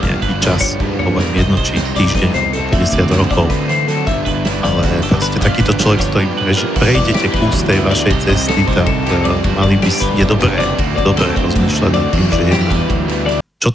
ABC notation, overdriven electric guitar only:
X:1
M:7/8
L:1/8
Q:1/4=156
K:G
V:1 name="Overdriven electric guitar"
[G,,D,=F,B,D] [F,B,D] [D,F,B,D]2 [G,,D,F,B,D] [F,B,D] [D,F,B,D] | [C,G,C_E] [G,CE] [C,G,CE]2 [C,G,CE] [G,CE] [C,G,CE] | [D,A,CF] [A,CF] [D,A,CF]2 [D,A,CF] [A,CF] [D,A,CF] | [G,,D,G,B,D] [G,B,D] [D,G,B,D]2 [G,,D,G,B,D] [G,B,D] [D,G,B,D] |
[G,,D,=F,B,D] [F,B,D] [D,F,B,D]2 [G,,D,F,B,D] [F,B,D] [D,F,B,D] | [E,G,B,E] [G,B,E] [E,G,B,E]3 [G,B,E] [E,G,B,E] | [C,G,C_E] [G,CE] [C,G,CE]3 [G,CE] [C,G,CE] | [G,,D,G,B,D] [G,B,D] [D,G,B,D]3 [G,B,D] [G,,D,G,B,D] |
[D,A,CF] [A,CF] [D,A,CF]3 [A,CF] [D,A,CF] | [E,G,B,E] [G,B,E] [E,G,B,E]3 [G,B,E] [E,G,B,E] |]